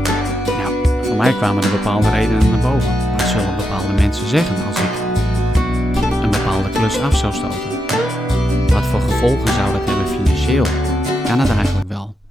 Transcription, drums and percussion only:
0.05 clap, shaker
0.25 shaker
0.45 tambourine
0.65 shaker
0.85 kick, shaker
1.04 shaker
1.24 tambourine
1.43 shaker
1.63 clap, shaker
1.83 shaker
2.02 tambourine, shaker
2.22 shaker
2.41 kick, shaker
2.61 shaker
2.81 tambourine
3.00 shaker
3.19 clap, shaker
3.39 shaker
3.59 tambourine
3.79 shaker
3.98 kick, shaker
4.18 shaker
4.38 tambourine
4.56 shaker
4.76 clap, shaker
4.96 shaker
5.15 tambourine, shaker
5.34 shaker
5.54 kick, shaker
5.74 shaker
5.94 tambourine
6.13 shaker
6.33 clap, shaker
6.51 shaker
6.73 tambourine
6.92 shaker
7.11 kick, shaker
7.32 shaker
7.52 tambourine
7.70 shaker
7.90 clap, shaker
8.10 shaker
8.29 tambourine, shaker
8.49 shaker
8.69 kick, shaker
8.89 shaker
9.08 tambourine
9.28 shaker
9.47 clap, shaker
9.66 shaker
9.87 tambourine
10.07 shaker
10.26 kick, shaker
10.45 shaker
10.66 clap, tambourine
10.85 shaker
11.04 shaker
11.25 snare, shaker
11.44 snare, shaker
11.64 snare, shaker

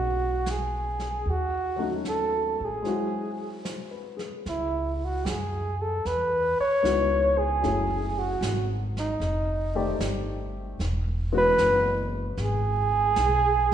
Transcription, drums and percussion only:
0.46 snare, hi-hat pedal
0.99 snare
1.26 brush sweep
2.05 snare, hi-hat pedal
2.85 brush sweep, snare
3.65 snare, hi-hat pedal
4.19 snare
4.46 brush sweep, snare
5.26 snare, hi-hat pedal
6.06 brush sweep, snare
6.85 snare, hi-hat pedal
7.64 brush sweep, snare
8.42 snare, hi-hat pedal
8.97 snare
9.21 brush sweep, snare
10.00 snare, hi-hat pedal
10.80 brush sweep, snare
11.58 snare, hi-hat pedal
12.37 brush sweep, snare
13.16 snare, hi-hat pedal

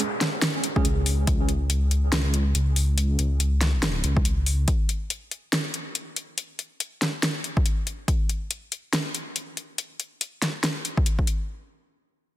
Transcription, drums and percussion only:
0.21 snare, closed hi-hat
0.42 snare, closed hi-hat
0.64 closed hi-hat
0.76 kick
0.85 closed hi-hat
1.06 open hi-hat
1.27 kick, closed hi-hat
1.49 closed hi-hat
1.70 closed hi-hat
1.91 closed hi-hat
2.12 snare, closed hi-hat
2.34 closed hi-hat
2.55 closed hi-hat
2.76 open hi-hat
2.98 closed hi-hat
3.19 closed hi-hat
3.40 closed hi-hat
3.61 snare, closed hi-hat
3.83 snare, closed hi-hat
4.04 closed hi-hat
4.17 kick
4.25 closed hi-hat
4.46 open hi-hat
4.68 kick, closed hi-hat
4.89 closed hi-hat
5.10 closed hi-hat
5.31 closed hi-hat
5.53 snare, closed hi-hat
5.74 closed hi-hat
5.95 closed hi-hat
6.16 closed hi-hat
6.38 closed hi-hat
6.59 closed hi-hat
6.80 closed hi-hat
7.02 snare, closed hi-hat
7.23 snare, closed hi-hat
7.44 closed hi-hat
7.57 kick
7.66 closed hi-hat
7.87 closed hi-hat
8.08 kick, closed hi-hat
8.29 closed hi-hat
8.51 closed hi-hat
8.72 closed hi-hat
8.93 snare, closed hi-hat
9.15 closed hi-hat
9.36 closed hi-hat
9.57 closed hi-hat
9.78 closed hi-hat
10.00 closed hi-hat
10.21 closed hi-hat
10.42 snare, closed hi-hat
10.64 snare, closed hi-hat
10.85 closed hi-hat
10.97 kick
11.06 closed hi-hat
11.19 kick
11.27 closed hi-hat

